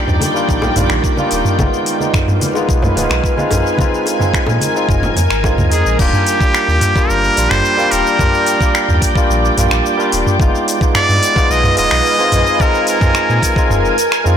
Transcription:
Already playing: ambient pad D#3 D5 G5, tine electric piano G3 A#3 D4 F4
0.08 sub bass D#2, mid tom, low conga, shaker
0.21 open hi-hat, high bongo, high conga, shaker
0.34 tine electric piano G3 A#3 D4 F4, shaker
0.49 sub bass A#1, kick, shaker
0.62 high bongo, low conga, shaker
0.75 sub bass A#1, tine electric piano G3 A#3 D4 F4, mid tom, open hi-hat, high conga, low conga, shaker
0.90 sub bass A#1, finger snap, shaker
1.04 kick, shaker
1.17 tine electric piano G3 A#3 D4 F4, high bongo, high conga, shaker
1.31 sub bass D#1, open hi-hat, shaker
1.45 mid tom, shaker
1.58 sub bass G1, tine electric piano G#3 B3 D#4 F4, ambient pad B4 F5 G#5, kick, high bongo, high conga, shaker
1.74 shaker
1.86 open hi-hat, shaker
2.00 tine electric piano G#3 B3 D#4 F4, high conga, shaker
2.14 finger snap, kick, mid tom, high bongo, shaker
2.28 sub bass G2, low conga, shaker
2.41 open hi-hat, high conga, shaker
2.54 tine electric piano G#3 B3 D#4 F4, high bongo, shaker
2.69 sub bass B1, kick, shaker
2.82 mid tom, low conga, shaker
2.96 sub bass D1, tine electric piano G#3 B3 D#4 F4, open hi-hat, high conga, low conga, shaker
3.10 sub bass B1, finger snap, high bongo, shaker
3.24 kick, shaker
3.37 tine electric piano G#3 C4 D#4 F4, high conga, shaker
3.51 sub bass A#1, ambient pad A#4, mid tom, open hi-hat, high bongo, shaker
3.67 shaker
3.78 tine electric piano G#3 C4 D#4 F4, kick, high conga, shaker
3.94 shaker
4.06 open hi-hat, high bongo, shaker
4.19 tine electric piano G#3 C4 D#4 F4, mid tom, high conga, shaker
4.34 finger snap, kick, shaker
4.46 sub bass A#2, high bongo, low conga, shaker
4.61 open hi-hat, high conga, shaker
4.74 tine electric piano G#3 C4 D#4 F4, shaker
4.89 sub bass F1, kick, mid tom, shaker
5.03 high bongo, low conga, shaker
5.16 sub bass F2, open hi-hat, high conga, low conga, shaker
5.30 sub bass G#1, finger snap, shaker
5.44 tine electric piano G#3 C4 D#4 F4, kick, high bongo, shaker
5.58 sub bass D#2, mid tom, high conga, shaker
5.71 sub bass F2, tine electric piano G#3 C4 D#4 G#4, muted trumpet G#4, open hi-hat, shaker
5.86 sub bass A#1, shaker
5.99 sub bass D#1, tine electric piano G3 A#3 D4 F4, muted trumpet G4, ambient pad D5 G5, kick, crash, shaker
6.13 mid tom, shaker
6.26 open hi-hat, shaker
6.40 tine electric piano G3 A#3 D4 F4, kick, shaker
6.54 finger snap, shaker
6.68 sub bass D#2, shaker
6.81 mid tom, open hi-hat, shaker
6.95 tine electric piano G3 A#3 D4 F4, kick, shaker
7.09 sub bass G1, muted trumpet A#4, shaker
7.24 shaker
7.36 sub bass A#1, tine electric piano G3 A#3 D4 F4, open hi-hat, shaker
7.50 sub bass G1, muted trumpet C5, finger snap, mid tom, shaker
7.65 shaker
7.77 tine electric piano G3 A#3 D4 F4, shaker
7.91 sub bass D#1, muted trumpet A#4, open hi-hat, shaker
8.07 shaker
8.19 tine electric piano G3 A#3 D4 F4, kick, mid tom, shaker
8.34 shaker
8.46 open hi-hat, shaker
8.60 tine electric piano G3 A#3 D4 F4, kick, shaker
8.75 finger snap, shaker
8.89 sub bass D#2, mid tom, shaker
9.02 kick, open hi-hat, shaker
9.15 tine electric piano G3 A#3 D4 F4, kick, shaker
9.30 sub bass A#1, shaker
9.45 shaker
9.57 sub bass A#1, tine electric piano G3 A#3 D4 F4, mid tom, open hi-hat, shaker
9.71 sub bass A#1, finger snap, shaker
9.86 shaker
9.97 tine electric piano G3 A#3 D4 F4, shaker
10.12 sub bass D#1, open hi-hat, shaker
10.27 mid tom, shaker
10.39 sub bass G1, tine electric piano G#3 B3 D#4 F4, ambient pad B4 F5 G#5, kick, shaker
10.55 shaker
10.68 open hi-hat, shaker
10.80 tine electric piano G#3 B3 D#4 F4, kick, shaker
10.95 muted trumpet D5, finger snap, mid tom, shaker
11.09 sub bass G2, shaker
11.23 open hi-hat, shaker
11.35 tine electric piano G#3 B3 D#4 F4, kick, shaker
11.50 sub bass B1, muted trumpet D#5, shaker
11.64 mid tom, shaker
11.76 sub bass D1, tine electric piano G#3 B3 D#4 F4, muted trumpet D#5, open hi-hat, shaker
11.91 sub bass B1, finger snap, shaker
12.06 shaker
12.18 tine electric piano G#3 C4 D#4 F4, shaker
12.32 sub bass A#1, ambient pad A#4, mid tom, open hi-hat, shaker
12.47 shaker
12.59 tine electric piano G#3 C4 D#4 F4, muted trumpet A#4, kick, shaker
12.75 shaker
12.87 muted trumpet A#4, open hi-hat, shaker
13.01 tine electric piano G#3 C4 D#4 F4, kick, mid tom, shaker
13.15 finger snap, shaker
13.30 sub bass A#2, shaker
13.42 kick, open hi-hat, shaker
13.56 tine electric piano G#3 C4 D#4 F4, kick, shaker
13.70 sub bass F1, mid tom, shaker
13.85 shaker
13.98 open hi-hat, shaker
14.12 finger snap, shaker
14.24 sub bass F2, tine electric piano G#3 C4 D#4 F4, shaker

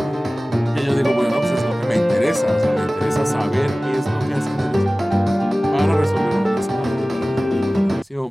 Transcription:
Already playing: alto saxophone G4, cavaquinho A4 C5 D#5
0.00 nylon-string guitar C3 D3, pandeiro
0.13 nylon-string guitar C4 D#4 A4, cavaquinho A4 C5 D#5, pandeiro
0.24 nylon-string guitar C3, cavaquinho F4 A4 C5 D#5, pandeiro
0.36 cavaquinho A4 C5 D#5, pandeiro
0.51 nylon-string guitar A#2 A3 D4 F4, cavaquinho A4 D5 F5 A#5, pandeiro
0.65 cavaquinho D5 F5 A#5, pandeiro
0.77 muted cavaquinho stroke, pandeiro
0.89 nylon-string guitar A#2 A3 D4 F4, cavaquinho D5 F5 A#5, pandeiro
1.04 nylon-string guitar F3 A#3, cavaquinho A4 D5 F5 A#5, alto saxophone D5, pandeiro
1.18 nylon-string guitar A3 D4 F4, cavaquinho D5 F5 A#5, pandeiro
1.30 alto saxophone D5, muted cavaquinho stroke, pandeiro
1.42 nylon-string guitar F3, cavaquinho D5 F5 A#5, pandeiro
1.57 nylon-string guitar A#2 A3 D4 F4, cavaquinho A4 D5 F5 A#5, pandeiro
1.71 alto saxophone A#4, cavaquinho D5 F5 A#5, pandeiro
1.83 alto saxophone C5, pandeiro
1.95 nylon-string guitar F3 A3 D4 F4, cavaquinho D5 F5 A#5, pandeiro
2.10 nylon-string guitar F3 A#3, pandeiro
2.24 nylon-string guitar A3 D4 F4, alto saxophone D5, cavaquinho D5 F5 A#5, pandeiro
2.35 cavaquinho A4 D5 F5 A#5, alto saxophone C5, pandeiro
2.47 nylon-string guitar A2, cavaquinho D5 F5 A#5, pandeiro
2.62 nylon-string guitar D3 A3 C4 F#4, cavaquinho D4 A4 C5 F#5, pandeiro
2.76 alto saxophone A4, cavaquinho A4 C5 F#5, pandeiro
2.88 alto saxophone A4, muted cavaquinho stroke, pandeiro
3.01 nylon-string guitar D3 A3 C4 F#4, cavaquinho A4 C5 F#5, pandeiro
3.15 nylon-string guitar A2 D3, cavaquinho D4 A4 C5 F#5, pandeiro
3.29 nylon-string guitar A3 C4 F#4, cavaquinho A4 C5 F#5, pandeiro
3.40 muted cavaquinho stroke, pandeiro
3.53 nylon-string guitar A2, cavaquinho A4 C5 F#5, pandeiro
3.68 nylon-string guitar D3 A3 C4 F#4, cavaquinho D4 A4 C5 F#5, pandeiro
3.82 cavaquinho A4 C5 F#5, pandeiro
3.94 pandeiro
4.06 nylon-string guitar A2 A3 C4 F#4, cavaquinho A4 C5 F#5, pandeiro
4.21 nylon-string guitar A2 D3, pandeiro
4.34 nylon-string guitar A3 C4 F#4, cavaquinho A4 C5 F#5, pandeiro
4.46 cavaquinho D4 A4 C5 F#5, pandeiro
4.58 nylon-string guitar D3, cavaquinho A4 C5 F#5, pandeiro
4.73 nylon-string guitar G2 F3 A#3 D4, cavaquinho F4 A#4 D5 G5, alto saxophone G4, pandeiro
4.86 cavaquinho A#4 D5 G5, pandeiro
4.98 alto saxophone F4, muted cavaquinho stroke, pandeiro
5.10 nylon-string guitar G2 F3 A#3 D4, cavaquinho A#4 D5 G5, pandeiro
5.26 nylon-string guitar D3 G3, cavaquinho F4 A#4 D5 G5, pandeiro
5.39 nylon-string guitar F3 A#3 D4, cavaquinho A#4 D5 G5, pandeiro
5.51 alto saxophone G4, muted cavaquinho stroke, pandeiro
5.63 nylon-string guitar D3, cavaquinho A#4 D5 G5, pandeiro
5.78 nylon-string guitar G2 F3 A#3 D4, cavaquinho F4 A#4 D5 G5, pandeiro
5.92 alto saxophone A4, cavaquinho A#4 D5 G5, pandeiro
6.04 alto saxophone A#4, pandeiro
6.16 nylon-string guitar D3 F3 A#3 D4, cavaquinho A#4 D5 G5, pandeiro
6.31 nylon-string guitar D3 G3, pandeiro
6.45 nylon-string guitar F3 A#3 D4, alto saxophone A4, cavaquinho A#4 D5 G5, pandeiro
6.56 cavaquinho F4 A#4 D5 G5, alto saxophone G4, pandeiro
6.69 nylon-string guitar B2, cavaquinho A#4 D5 G5, pandeiro
6.84 nylon-string guitar C3 G3 A#3 E4, cavaquinho E4 A#4 C5 E5, pandeiro
6.97 cavaquinho A#4 C5 E5, pandeiro
7.09 nylon-string guitar G3 A#3 E4, muted cavaquinho stroke, pandeiro
7.22 nylon-string guitar C3, cavaquinho A#4 C5 E5, pandeiro
7.37 nylon-string guitar G2 C4, cavaquinho E4 A#4 C5 E5, pandeiro
7.50 nylon-string guitar G3 A#3 E4, cavaquinho A#4 C5 E5, pandeiro
7.62 muted cavaquinho stroke, pandeiro
7.75 nylon-string guitar G3, cavaquinho A#4 C5 E5, pandeiro
7.89 nylon-string guitar C3 G3 A#3 E4, cavaquinho E4 A#4 C5 E5, pandeiro

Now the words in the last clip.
¿no? Que yo digo, bueno, pues es lo que me interesa, o sea, me interesa saber qué es lo que hacen ellos para resolver un personaje, para resolver una animación,